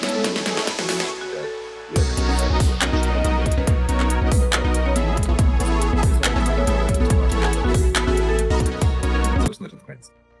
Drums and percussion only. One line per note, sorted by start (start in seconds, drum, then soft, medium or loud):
0.03 snare medium
0.03 closed hi-hat soft
0.09 closed hi-hat medium
0.24 kick loud
0.24 snare medium
0.24 closed hi-hat medium
0.36 snare medium
0.46 snare medium
0.46 closed hi-hat medium
0.57 snare medium
0.67 kick loud
0.67 snare loud
0.67 closed hi-hat medium
0.79 snare medium
0.89 snare loud
0.89 open hi-hat medium
1.00 snare medium
1.96 kick loud
1.96 closed hi-hat medium
1.96 crash loud
2.17 closed hi-hat medium
2.39 closed hi-hat medium
2.60 kick loud
2.60 open hi-hat loud
2.82 clap loud
2.82 closed hi-hat medium
3.03 closed hi-hat medium
3.25 closed hi-hat medium
3.46 kick medium
3.46 closed hi-hat medium
3.52 closed hi-hat medium
3.67 kick loud
3.67 closed hi-hat medium
3.89 closed hi-hat medium
4.00 clap soft
4.10 closed hi-hat medium
4.32 kick loud
4.32 open hi-hat medium
4.53 clap loud
4.53 closed hi-hat medium
4.74 closed hi-hat medium
4.96 closed hi-hat medium
5.17 kick medium
5.17 closed hi-hat medium
5.23 closed hi-hat medium
5.39 kick loud
5.39 closed hi-hat medium
5.60 closed hi-hat medium
5.82 closed hi-hat medium
6.03 kick loud
6.03 open hi-hat medium
6.24 clap loud
6.24 closed hi-hat medium
6.46 closed hi-hat medium
6.67 closed hi-hat medium
6.89 kick medium
6.89 closed hi-hat medium
6.94 closed hi-hat medium
7.10 kick loud
7.10 closed hi-hat medium
7.32 closed hi-hat medium
7.43 clap soft
7.53 closed hi-hat medium
7.74 kick loud
7.74 open hi-hat medium
7.96 clap loud
7.96 closed hi-hat medium
8.17 closed hi-hat medium
8.39 closed hi-hat medium
8.60 kick medium
8.60 closed hi-hat soft
8.66 closed hi-hat medium
8.82 kick loud
8.82 closed hi-hat medium
9.03 closed hi-hat medium
9.24 closed hi-hat medium